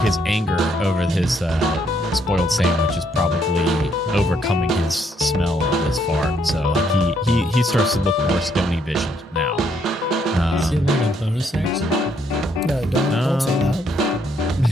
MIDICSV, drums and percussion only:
0, 0, Header, 1, 2, 480
1, 0, Start_track
1, 0, Tempo, 515907
1, 51, Time_signature, 4, 2, 24, 8
1, 13641, End_track
2, 0, Start_track
2, 0, Title_t, "Drums"
2, 59, Note_on_c, 9, 36, 115
2, 60, Note_on_c, 9, 42, 89
2, 152, Note_off_c, 9, 36, 0
2, 153, Note_off_c, 9, 42, 0
2, 302, Note_on_c, 9, 42, 72
2, 395, Note_off_c, 9, 42, 0
2, 539, Note_on_c, 9, 42, 93
2, 546, Note_on_c, 9, 38, 108
2, 632, Note_off_c, 9, 42, 0
2, 639, Note_off_c, 9, 38, 0
2, 779, Note_on_c, 9, 42, 64
2, 872, Note_off_c, 9, 42, 0
2, 1018, Note_on_c, 9, 42, 90
2, 1111, Note_off_c, 9, 42, 0
2, 1148, Note_on_c, 9, 36, 99
2, 1153, Note_on_c, 9, 38, 36
2, 1242, Note_off_c, 9, 36, 0
2, 1246, Note_off_c, 9, 38, 0
2, 1256, Note_on_c, 9, 42, 70
2, 1349, Note_off_c, 9, 42, 0
2, 1386, Note_on_c, 9, 36, 71
2, 1389, Note_on_c, 9, 42, 42
2, 1393, Note_on_c, 9, 38, 30
2, 1480, Note_off_c, 9, 36, 0
2, 1482, Note_off_c, 9, 42, 0
2, 1486, Note_off_c, 9, 38, 0
2, 1499, Note_on_c, 9, 42, 80
2, 1501, Note_on_c, 9, 38, 110
2, 1592, Note_off_c, 9, 42, 0
2, 1594, Note_off_c, 9, 38, 0
2, 1628, Note_on_c, 9, 36, 91
2, 1721, Note_off_c, 9, 36, 0
2, 1739, Note_on_c, 9, 46, 68
2, 1832, Note_off_c, 9, 46, 0
2, 1879, Note_on_c, 9, 38, 42
2, 1972, Note_off_c, 9, 38, 0
2, 1973, Note_on_c, 9, 36, 118
2, 1983, Note_on_c, 9, 42, 86
2, 2066, Note_off_c, 9, 36, 0
2, 2076, Note_off_c, 9, 42, 0
2, 2213, Note_on_c, 9, 36, 99
2, 2214, Note_on_c, 9, 42, 71
2, 2306, Note_off_c, 9, 36, 0
2, 2307, Note_off_c, 9, 42, 0
2, 2450, Note_on_c, 9, 42, 93
2, 2457, Note_on_c, 9, 38, 101
2, 2543, Note_off_c, 9, 42, 0
2, 2550, Note_off_c, 9, 38, 0
2, 2593, Note_on_c, 9, 42, 58
2, 2687, Note_off_c, 9, 42, 0
2, 2688, Note_on_c, 9, 36, 100
2, 2694, Note_on_c, 9, 42, 66
2, 2781, Note_off_c, 9, 36, 0
2, 2787, Note_off_c, 9, 42, 0
2, 2934, Note_on_c, 9, 42, 96
2, 3027, Note_off_c, 9, 42, 0
2, 3070, Note_on_c, 9, 38, 35
2, 3163, Note_off_c, 9, 38, 0
2, 3176, Note_on_c, 9, 42, 67
2, 3269, Note_off_c, 9, 42, 0
2, 3302, Note_on_c, 9, 42, 46
2, 3306, Note_on_c, 9, 38, 30
2, 3395, Note_off_c, 9, 42, 0
2, 3399, Note_off_c, 9, 38, 0
2, 3407, Note_on_c, 9, 42, 92
2, 3409, Note_on_c, 9, 38, 107
2, 3501, Note_off_c, 9, 42, 0
2, 3502, Note_off_c, 9, 38, 0
2, 3538, Note_on_c, 9, 36, 99
2, 3632, Note_off_c, 9, 36, 0
2, 3646, Note_on_c, 9, 46, 59
2, 3739, Note_off_c, 9, 46, 0
2, 3787, Note_on_c, 9, 38, 41
2, 3880, Note_off_c, 9, 38, 0
2, 3884, Note_on_c, 9, 36, 114
2, 3890, Note_on_c, 9, 42, 97
2, 3977, Note_off_c, 9, 36, 0
2, 3983, Note_off_c, 9, 42, 0
2, 4119, Note_on_c, 9, 42, 75
2, 4212, Note_off_c, 9, 42, 0
2, 4363, Note_on_c, 9, 42, 101
2, 4369, Note_on_c, 9, 38, 108
2, 4456, Note_off_c, 9, 42, 0
2, 4462, Note_off_c, 9, 38, 0
2, 4494, Note_on_c, 9, 42, 55
2, 4587, Note_off_c, 9, 42, 0
2, 4599, Note_on_c, 9, 42, 67
2, 4692, Note_off_c, 9, 42, 0
2, 4839, Note_on_c, 9, 42, 90
2, 4932, Note_off_c, 9, 42, 0
2, 4975, Note_on_c, 9, 36, 99
2, 5068, Note_off_c, 9, 36, 0
2, 5081, Note_on_c, 9, 42, 69
2, 5174, Note_off_c, 9, 42, 0
2, 5211, Note_on_c, 9, 42, 43
2, 5215, Note_on_c, 9, 36, 79
2, 5216, Note_on_c, 9, 38, 34
2, 5304, Note_off_c, 9, 42, 0
2, 5308, Note_off_c, 9, 36, 0
2, 5309, Note_off_c, 9, 38, 0
2, 5322, Note_on_c, 9, 42, 90
2, 5324, Note_on_c, 9, 38, 108
2, 5415, Note_off_c, 9, 42, 0
2, 5417, Note_off_c, 9, 38, 0
2, 5456, Note_on_c, 9, 36, 102
2, 5549, Note_off_c, 9, 36, 0
2, 5556, Note_on_c, 9, 46, 66
2, 5649, Note_off_c, 9, 46, 0
2, 5691, Note_on_c, 9, 38, 36
2, 5784, Note_off_c, 9, 38, 0
2, 5793, Note_on_c, 9, 42, 83
2, 5798, Note_on_c, 9, 36, 115
2, 5886, Note_off_c, 9, 42, 0
2, 5891, Note_off_c, 9, 36, 0
2, 6032, Note_on_c, 9, 42, 70
2, 6041, Note_on_c, 9, 36, 98
2, 6125, Note_off_c, 9, 42, 0
2, 6134, Note_off_c, 9, 36, 0
2, 6276, Note_on_c, 9, 42, 93
2, 6283, Note_on_c, 9, 38, 107
2, 6369, Note_off_c, 9, 42, 0
2, 6376, Note_off_c, 9, 38, 0
2, 6414, Note_on_c, 9, 42, 62
2, 6507, Note_off_c, 9, 42, 0
2, 6518, Note_on_c, 9, 42, 67
2, 6519, Note_on_c, 9, 36, 97
2, 6611, Note_off_c, 9, 42, 0
2, 6612, Note_off_c, 9, 36, 0
2, 6763, Note_on_c, 9, 42, 84
2, 6856, Note_off_c, 9, 42, 0
2, 7003, Note_on_c, 9, 42, 79
2, 7096, Note_off_c, 9, 42, 0
2, 7135, Note_on_c, 9, 42, 43
2, 7140, Note_on_c, 9, 38, 34
2, 7228, Note_off_c, 9, 42, 0
2, 7233, Note_off_c, 9, 38, 0
2, 7238, Note_on_c, 9, 42, 93
2, 7240, Note_on_c, 9, 38, 101
2, 7331, Note_off_c, 9, 42, 0
2, 7333, Note_off_c, 9, 38, 0
2, 7373, Note_on_c, 9, 36, 105
2, 7466, Note_off_c, 9, 36, 0
2, 7471, Note_on_c, 9, 46, 61
2, 7564, Note_off_c, 9, 46, 0
2, 7607, Note_on_c, 9, 38, 38
2, 7700, Note_off_c, 9, 38, 0
2, 7713, Note_on_c, 9, 38, 102
2, 7713, Note_on_c, 9, 49, 86
2, 7716, Note_on_c, 9, 36, 116
2, 7806, Note_off_c, 9, 38, 0
2, 7806, Note_off_c, 9, 49, 0
2, 7809, Note_off_c, 9, 36, 0
2, 7957, Note_on_c, 9, 36, 117
2, 7957, Note_on_c, 9, 38, 121
2, 8050, Note_off_c, 9, 36, 0
2, 8050, Note_off_c, 9, 38, 0
2, 8325, Note_on_c, 9, 38, 114
2, 8331, Note_on_c, 9, 36, 117
2, 8418, Note_off_c, 9, 38, 0
2, 8424, Note_off_c, 9, 36, 0
2, 8915, Note_on_c, 9, 38, 119
2, 8915, Note_on_c, 9, 49, 98
2, 8918, Note_on_c, 9, 36, 124
2, 9008, Note_off_c, 9, 38, 0
2, 9008, Note_off_c, 9, 49, 0
2, 9011, Note_off_c, 9, 36, 0
2, 9156, Note_on_c, 9, 38, 93
2, 9249, Note_off_c, 9, 38, 0
2, 9402, Note_on_c, 9, 38, 102
2, 9495, Note_off_c, 9, 38, 0
2, 9538, Note_on_c, 9, 38, 105
2, 9631, Note_off_c, 9, 38, 0
2, 9641, Note_on_c, 9, 42, 86
2, 9643, Note_on_c, 9, 36, 122
2, 9734, Note_off_c, 9, 42, 0
2, 9736, Note_off_c, 9, 36, 0
2, 9881, Note_on_c, 9, 42, 65
2, 9884, Note_on_c, 9, 36, 112
2, 9974, Note_off_c, 9, 42, 0
2, 9977, Note_off_c, 9, 36, 0
2, 10015, Note_on_c, 9, 36, 77
2, 10109, Note_off_c, 9, 36, 0
2, 10119, Note_on_c, 9, 42, 98
2, 10125, Note_on_c, 9, 38, 103
2, 10212, Note_off_c, 9, 42, 0
2, 10218, Note_off_c, 9, 38, 0
2, 10260, Note_on_c, 9, 42, 66
2, 10353, Note_off_c, 9, 42, 0
2, 10364, Note_on_c, 9, 42, 70
2, 10457, Note_off_c, 9, 42, 0
2, 10604, Note_on_c, 9, 42, 80
2, 10697, Note_off_c, 9, 42, 0
2, 10738, Note_on_c, 9, 36, 100
2, 10831, Note_off_c, 9, 36, 0
2, 10847, Note_on_c, 9, 42, 70
2, 10940, Note_off_c, 9, 42, 0
2, 10978, Note_on_c, 9, 38, 31
2, 11071, Note_off_c, 9, 38, 0
2, 11085, Note_on_c, 9, 42, 82
2, 11087, Note_on_c, 9, 38, 114
2, 11178, Note_off_c, 9, 42, 0
2, 11180, Note_off_c, 9, 38, 0
2, 11325, Note_on_c, 9, 46, 61
2, 11418, Note_off_c, 9, 46, 0
2, 11462, Note_on_c, 9, 38, 39
2, 11555, Note_off_c, 9, 38, 0
2, 11565, Note_on_c, 9, 42, 87
2, 11566, Note_on_c, 9, 36, 117
2, 11658, Note_off_c, 9, 42, 0
2, 11659, Note_off_c, 9, 36, 0
2, 11801, Note_on_c, 9, 42, 68
2, 11807, Note_on_c, 9, 36, 107
2, 11894, Note_off_c, 9, 42, 0
2, 11900, Note_off_c, 9, 36, 0
2, 11940, Note_on_c, 9, 36, 87
2, 12033, Note_off_c, 9, 36, 0
2, 12048, Note_on_c, 9, 42, 92
2, 12054, Note_on_c, 9, 38, 107
2, 12141, Note_off_c, 9, 42, 0
2, 12147, Note_off_c, 9, 38, 0
2, 12189, Note_on_c, 9, 42, 62
2, 12282, Note_off_c, 9, 42, 0
2, 12290, Note_on_c, 9, 42, 67
2, 12383, Note_off_c, 9, 42, 0
2, 12531, Note_on_c, 9, 42, 88
2, 12624, Note_off_c, 9, 42, 0
2, 12663, Note_on_c, 9, 36, 99
2, 12756, Note_off_c, 9, 36, 0
2, 12770, Note_on_c, 9, 42, 71
2, 12863, Note_off_c, 9, 42, 0
2, 12899, Note_on_c, 9, 42, 45
2, 12900, Note_on_c, 9, 36, 87
2, 12904, Note_on_c, 9, 38, 31
2, 12992, Note_off_c, 9, 42, 0
2, 12993, Note_off_c, 9, 36, 0
2, 12997, Note_off_c, 9, 38, 0
2, 13007, Note_on_c, 9, 42, 87
2, 13009, Note_on_c, 9, 38, 114
2, 13100, Note_off_c, 9, 42, 0
2, 13102, Note_off_c, 9, 38, 0
2, 13249, Note_on_c, 9, 46, 62
2, 13342, Note_off_c, 9, 46, 0
2, 13383, Note_on_c, 9, 38, 35
2, 13476, Note_off_c, 9, 38, 0
2, 13487, Note_on_c, 9, 36, 124
2, 13488, Note_on_c, 9, 42, 97
2, 13580, Note_off_c, 9, 36, 0
2, 13581, Note_off_c, 9, 42, 0
2, 13641, End_track
0, 0, End_of_file